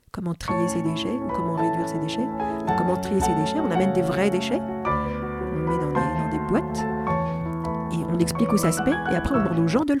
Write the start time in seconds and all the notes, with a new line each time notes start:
0.48 A2 C#5 A5 C#6
0.67 C#4
0.85 E4
1.04 A3
1.21 C#4
1.29 B4 B5
1.40 E4
1.57 E3 A4 E5 A5
1.77 C#4
1.95 E4
2.14 A3
2.31 C#4
2.40 G#4 G#5
2.50 E4
2.67 F#2 A4 F#5 A5
2.86 C#4
3.04 F#4
3.21 A3 A4 F#5 A5
3.41 C#4
3.58 F#4
3.75 C#3 F#4 C#5 F#5
3.94 C#4
4.13 F#4
4.31 A3
4.50 C#4
4.68 F#4
4.85 D2 D5 B5 D6
5.04 B3
5.22 F#4
5.41 F#3
5.59 B3
5.67 B4 B5
5.77 F#4
5.95 D#2 C5 A5 C6
6.15 A3
6.33 F#4
6.51 F#3
6.70 A3
6.78 A4 A5
6.89 F#4
7.07 E2 C#5 A5 C#6
7.27 B3
7.46 E4
7.64 A3 B4 E5 B5
7.84 B3
8.02 E4
8.21 E2
8.35 C#5 C#6
8.40 B3
8.49 D5 D6
8.59 E4
8.63 E5 E6
8.77 G#3 F#5 F#6
8.92 G#5 G#6
8.97 B3
9.06 F#5 F#6
9.16 E4
9.34 A1 E5 C#6 E6
9.53 C#4
9.72 E4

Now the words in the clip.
comment trier ses déchets ou comment réduire ses déchets. Alors comment trier ses déchets On amène des vrais déchets, on met dans des, boîtes et on explique où ça se met et après on demande aux gens de le